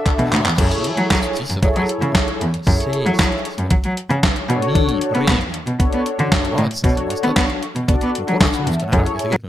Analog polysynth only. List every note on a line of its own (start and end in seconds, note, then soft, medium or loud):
0.00 0.40 D4 medium
0.00 0.40 F#4 medium
0.00 0.41 A4 medium
0.00 0.41 E5 medium
0.58 1.39 E4 medium
0.58 1.39 G#4 medium
0.58 1.39 A4 medium
0.58 1.39 C#5 loud
1.62 2.43 E4 medium
1.62 2.43 G#4 medium
1.62 2.43 A4 medium
1.62 2.43 C#5 loud
2.66 3.47 E4 medium
2.66 3.47 G#4 medium
2.66 3.48 A4 medium
2.66 3.48 C#5 loud
4.10 4.23 C#5 medium
4.10 4.23 F#5 medium
4.23 4.36 B4 medium
4.23 4.36 E5 medium
4.37 4.61 G#4 medium
4.37 4.48 C#5 medium
4.49 5.33 D4 loud
4.49 5.33 F#4 loud
4.49 5.33 A4 medium
4.49 5.33 C#5 loud
5.79 6.60 D4 medium
5.79 6.60 F#4 medium
5.79 6.60 A4 medium
5.79 6.60 C#5 medium
6.83 7.65 D4 medium
6.83 7.65 F#4 medium
6.83 7.65 A4 medium
6.83 7.65 C#5 medium
7.88 8.69 D4 medium
7.88 8.69 F#4 medium
7.88 8.69 A4 medium
7.88 8.15 D5 loud
8.41 8.53 G#5 medium
8.41 8.53 C#6 medium
8.54 8.67 F#5 medium
8.54 8.66 B5 medium
8.67 8.80 E5 medium
8.67 8.79 A5 medium
8.81 8.93 C#5 medium
8.81 9.05 F#5 medium
8.93 9.36 E4 medium
8.93 9.36 G#4 medium
8.93 9.36 A4 medium
8.93 9.36 C#5 loud